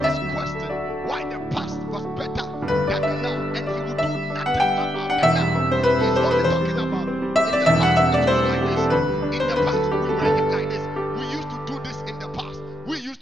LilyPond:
<<
  \new Staff \with { instrumentName = "Grand piano" } { \time 4/4 \key g \major \tempo 4 = 93 e''4 d''2 r4 | b'16 d''16 e''4 d''8 e''8. fis''16 g''8. fis''16 | e''8. c''16 b'16 a'16 c''16 b'16 c''4. e''16 d''16 | e''16 fis''16 e''16 d''16 c''8. a'16 b'8. c''16 b'16 a'16 g'16 a'16 |
a'4 g'2 r4 | }
  \new Staff \with { instrumentName = "Grand piano" } { \time 4/4 \key g \major d,16 fis16 d'16 a'16 fis'16 a'16 fis'16 d'16 a,16 fis16 d'16 a'16 fis'16 a'16 fis'16 d'16 | <g,, g,>16 g16 d'16 b16 g16 d'16 g'16 d'16 d16 g16 d'16 b16 g16 d'16 g'16 d'16 | <e,, e,>16 g16 c'16 g16 c'16 g16 g'16 c'16 e,16 g16 c'16 g16 c'16 g16 g'16 c'16 | <e,, e,>16 g16 c'16 a16 g16 c'16 g'16 c'16 d,16 g16 d'16 b16 d,16 fis16 d'16 fis16 |
<g,, g, g b d'>1 | }
>>